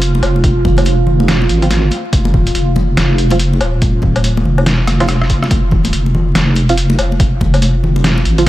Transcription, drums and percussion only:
0.02 closed hi-hat
0.15 muted conga
0.23 closed hi-hat, low woodblock
0.36 muted conga
0.44 kick, closed hi-hat
0.65 kick, muted conga, low conga
0.77 closed hi-hat, high conga, low woodblock
0.85 closed hi-hat, muted conga
1.07 low conga
1.20 muted conga
1.28 snare, closed hi-hat
1.42 muted conga
1.49 closed hi-hat
1.62 closed hi-hat
1.71 snare, closed hi-hat, muted conga
1.91 closed hi-hat, muted conga
2.13 kick, closed hi-hat
2.25 muted conga
2.34 kick, low conga
2.47 closed hi-hat, muted conga, high conga
2.55 closed hi-hat
2.76 muted conga, low conga
2.97 snare, closed hi-hat, muted conga
3.18 closed hi-hat
3.30 closed hi-hat, muted conga
3.39 closed hi-hat
3.53 muted conga
3.61 closed hi-hat, low woodblock
3.82 kick, closed hi-hat, muted conga
4.02 kick, muted conga, low conga
4.16 closed hi-hat, high conga, low woodblock
4.24 closed hi-hat
4.37 muted conga
4.45 low conga
4.58 muted conga, low woodblock
4.66 snare, closed hi-hat
4.87 cross-stick, closed hi-hat, muted conga
5.00 cross-stick, closed hi-hat, low woodblock
5.08 cross-stick, closed hi-hat, muted conga
5.21 cross-stick
5.30 kick, closed hi-hat
5.43 cross-stick, muted conga
5.51 kick, closed hi-hat, muted conga
5.71 kick, low conga
5.84 closed hi-hat, muted conga, high conga
5.93 closed hi-hat
6.06 muted conga
6.15 low conga
6.35 snare, closed hi-hat, muted conga
6.56 closed hi-hat, muted conga
6.69 closed hi-hat
6.77 closed hi-hat
6.90 muted conga
6.99 closed hi-hat, low woodblock
7.12 muted conga
7.20 kick, closed hi-hat
7.41 kick, muted conga, low conga
7.54 closed hi-hat, high conga, low woodblock
7.62 closed hi-hat, muted conga
7.84 low conga
7.96 muted conga
8.04 snare, closed hi-hat
8.18 muted conga
8.25 closed hi-hat
8.38 closed hi-hat

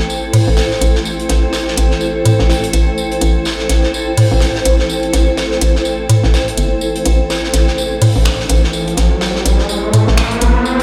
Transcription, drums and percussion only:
0.10 tambourine
0.33 closed hi-hat, open hi-hat
0.57 snare, tambourine
0.71 snare
0.81 closed hi-hat, tambourine
0.96 snare
1.05 tambourine
1.20 closed hi-hat
1.29 snare, closed hi-hat, tambourine
1.53 snare, tambourine
1.68 snare
1.77 closed hi-hat, tambourine
1.91 snare
2.01 tambourine
2.25 closed hi-hat, tambourine
2.39 snare
2.50 snare, tambourine
2.64 closed hi-hat
2.73 closed hi-hat, tambourine
2.98 tambourine
3.12 closed hi-hat
3.21 closed hi-hat, tambourine
3.45 snare, tambourine
3.59 snare
3.69 snare, closed hi-hat, tambourine
3.83 snare
3.94 tambourine
4.17 closed hi-hat, open hi-hat
4.40 snare, tambourine
4.55 snare
4.65 closed hi-hat, tambourine
4.79 snare
4.89 tambourine
5.03 closed hi-hat
5.13 snare, closed hi-hat, tambourine
5.37 snare, tambourine
5.51 snare
5.61 closed hi-hat, tambourine
5.76 snare
5.85 tambourine
6.09 closed hi-hat, tambourine
6.23 snare
6.34 snare, tambourine
6.48 closed hi-hat
6.58 closed hi-hat, tambourine
6.81 tambourine
6.96 closed hi-hat
7.06 closed hi-hat, tambourine
7.30 snare, tambourine
7.44 snare
7.53 snare, closed hi-hat, tambourine
7.68 snare
7.78 tambourine
8.02 closed hi-hat, open hi-hat
8.25 finger snap, snare, tambourine
8.40 snare
8.49 closed hi-hat, tambourine
8.64 snare
8.73 tambourine
8.88 closed hi-hat
8.97 snare, closed hi-hat, tambourine
9.21 snare, tambourine
9.36 snare
9.46 closed hi-hat, tambourine
9.59 snare
9.69 tambourine
9.93 closed hi-hat, tambourine
10.07 snare
10.17 finger snap, snare, tambourine
10.31 closed hi-hat
10.41 closed hi-hat, tambourine
10.65 tambourine

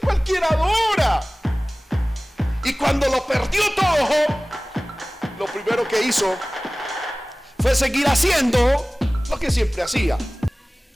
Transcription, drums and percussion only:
0.03 kick, clap
0.27 open hi-hat
0.50 kick, clap
0.74 open hi-hat, high woodblock
0.98 kick, clap
1.11 high woodblock
1.22 open hi-hat
1.45 kick, clap
1.69 open hi-hat
1.92 kick, clap
2.16 open hi-hat
2.39 kick, clap
2.63 open hi-hat, high woodblock
2.87 kick, clap
3.11 open hi-hat
3.34 kick, clap
3.58 open hi-hat
3.81 kick, clap
4.05 clap, open hi-hat
4.29 kick, clap
4.53 clap, open hi-hat, high woodblock
4.76 kick, clap
4.89 high woodblock
5.00 clap, open hi-hat
5.23 kick, clap
5.47 clap, open hi-hat
5.70 kick, clap
5.84 clap
5.94 clap, open hi-hat
6.07 clap
6.18 kick, clap
6.31 clap
6.42 clap, open hi-hat, high woodblock
6.55 clap
6.65 kick, clap
6.72 clap
6.78 clap
6.83 clap
6.89 clap, open hi-hat
6.95 clap
7.02 clap
7.07 clap
7.59 kick, crash, cabasa
7.83 open hi-hat, cabasa
7.96 cabasa, high woodblock
8.07 kick, snare, cabasa
8.20 cabasa
8.31 open hi-hat, cabasa
8.44 cabasa
8.54 kick, cabasa
8.78 open hi-hat, cabasa
8.91 cabasa
9.01 kick, snare, cabasa
9.15 high woodblock
9.25 open hi-hat, cabasa
9.39 cabasa
9.48 kick, cabasa
9.72 open hi-hat, cabasa
9.86 cabasa, high woodblock
9.96 kick, snare, cabasa
10.09 cabasa
10.20 snare, open hi-hat, cabasa
10.33 cabasa
10.43 kick, cabasa

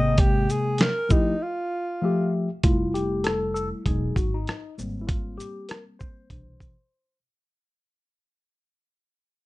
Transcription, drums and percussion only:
0.18 kick, closed hi-hat
0.50 closed hi-hat, shaker
0.78 snare, closed hi-hat
1.10 kick, shaker
2.63 kick, closed hi-hat
2.95 closed hi-hat, shaker
3.24 cross-stick, closed hi-hat
3.56 shaker
3.86 kick, closed hi-hat
4.16 kick, closed hi-hat, shaker
4.47 cross-stick, closed hi-hat
4.79 shaker
5.09 kick, closed hi-hat
5.40 closed hi-hat, shaker
5.69 cross-stick, closed hi-hat
6.00 kick, shaker
6.30 kick, closed hi-hat
6.60 kick, closed hi-hat, shaker

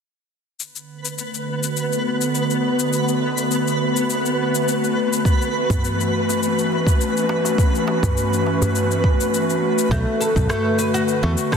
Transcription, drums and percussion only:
0.60 cabasa
0.76 cabasa
1.05 cabasa
1.18 cabasa
1.34 cabasa
1.63 cabasa
1.77 cabasa
1.93 cabasa
2.21 cabasa
2.35 cabasa
2.50 cabasa
2.79 cabasa
2.93 cabasa
3.08 cabasa
3.38 cabasa
3.51 cabasa
3.68 cabasa
3.97 cabasa
4.10 cabasa
4.26 cabasa
4.55 cabasa
4.68 cabasa
4.84 cabasa
5.13 cabasa
5.25 kick, cabasa
5.42 cabasa
5.70 kick, darbuka dum, cabasa
5.84 cabasa
6.01 cabasa
6.29 darbuka tek, cabasa
6.43 cabasa
6.59 cabasa
6.72 darbuka ka
6.87 kick, cabasa
7.01 cabasa
7.17 cabasa
7.29 darbuka tek
7.45 darbuka ka, cabasa
7.58 kick, cabasa
7.75 cabasa
7.87 darbuka ka, darbuka tek
8.03 kick, darbuka dum, cabasa
8.17 cabasa
8.33 cabasa
8.47 darbuka ka
8.62 darbuka tek, darbuka dum, cabasa
8.75 cabasa
8.91 cabasa
9.04 kick
9.21 cabasa
9.34 cabasa
9.50 cabasa
9.79 cabasa
9.91 kick, cabasa
10.21 cabasa
10.36 kick, darbuka ka, darbuka dum, cabasa
10.50 cross-stick, cabasa
10.79 cabasa
10.95 cabasa
11.08 cabasa
11.38 cabasa
11.52 kick, cross-stick, darbuka ka

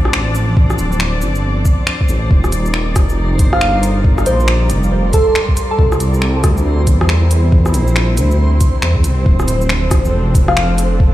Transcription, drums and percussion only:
0.05 cross-stick
0.13 finger snap
0.35 shaker
0.57 kick
0.70 cross-stick, shaker
0.79 shaker
0.92 shaker
1.00 finger snap
1.22 shaker
1.35 shaker
1.65 kick, shaker
1.87 finger snap
2.01 kick
2.09 shaker
2.31 kick
2.44 cross-stick, shaker
2.52 open hi-hat, shaker
2.66 shaker
2.74 finger snap
2.96 kick, cross-stick, open hi-hat, shaker
3.09 shaker
3.39 kick, open hi-hat, shaker
3.53 cross-stick
3.61 finger snap
3.83 open hi-hat, shaker
4.04 kick
4.18 cross-stick, shaker
4.26 open hi-hat, shaker
4.40 shaker
4.48 finger snap
4.70 open hi-hat, shaker
4.83 shaker
5.13 kick, open hi-hat, shaker
5.35 finger snap
5.49 kick
5.57 open hi-hat, shaker
5.79 kick
5.92 cross-stick, shaker
6.00 open hi-hat, shaker
6.14 shaker
6.22 finger snap
6.44 kick, cross-stick, open hi-hat, shaker
6.57 shaker
6.87 kick, open hi-hat, shaker
7.01 cross-stick
7.09 finger snap
7.31 open hi-hat, shaker
7.52 kick
7.66 cross-stick, shaker
7.74 open hi-hat, shaker
7.88 shaker
7.96 finger snap
8.17 open hi-hat, shaker
8.31 shaker
8.61 kick, open hi-hat, shaker
8.82 finger snap
8.96 kick
9.04 open hi-hat, shaker
9.26 kick
9.40 cross-stick, shaker
9.48 open hi-hat, shaker
9.61 shaker
9.69 finger snap
9.91 kick, cross-stick, open hi-hat, shaker
10.05 shaker
10.35 kick, open hi-hat, shaker
10.48 cross-stick
10.57 finger snap
10.78 open hi-hat, shaker
11.00 kick

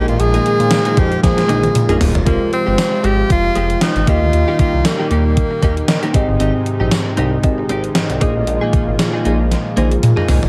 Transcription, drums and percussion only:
0.08 closed hi-hat
0.20 closed hi-hat
0.34 closed hi-hat
0.46 closed hi-hat
0.60 closed hi-hat
0.71 snare, closed hi-hat, tambourine
0.85 closed hi-hat
0.97 kick, closed hi-hat
1.12 closed hi-hat
1.23 kick, snare, closed hi-hat
1.38 snare, closed hi-hat
1.49 closed hi-hat, high tom
1.63 closed hi-hat, high tom
1.75 closed hi-hat, mid tom
1.89 closed hi-hat, mid tom
2.01 floor tom, open hi-hat
2.15 closed hi-hat, floor tom
2.27 kick, closed hi-hat
2.53 closed hi-hat
2.78 snare, closed hi-hat, tambourine
3.04 closed hi-hat
3.30 kick, closed hi-hat
3.55 closed hi-hat
3.70 closed hi-hat
3.81 snare, closed hi-hat, tambourine
3.96 closed hi-hat
4.07 kick, closed hi-hat
4.33 closed hi-hat
4.59 kick, closed hi-hat
4.85 snare, closed hi-hat, tambourine
5.11 closed hi-hat
5.37 kick, closed hi-hat
5.63 kick, closed hi-hat
5.77 closed hi-hat
5.88 snare, closed hi-hat, tambourine
6.03 closed hi-hat
6.14 kick, closed hi-hat
6.40 closed hi-hat
6.66 closed hi-hat
6.91 snare, closed hi-hat, tambourine
7.17 closed hi-hat
7.43 kick, closed hi-hat
7.69 closed hi-hat
7.84 closed hi-hat
7.95 snare, closed hi-hat, tambourine
8.10 closed hi-hat
8.21 kick, closed hi-hat
8.47 closed hi-hat
8.73 kick, closed hi-hat
8.99 snare, closed hi-hat, tambourine
9.25 closed hi-hat
9.51 snare, closed hi-hat
9.77 closed hi-hat, high tom
9.91 closed hi-hat
10.03 closed hi-hat, mid tom
10.17 mid tom
10.28 floor tom, open hi-hat
10.43 floor tom

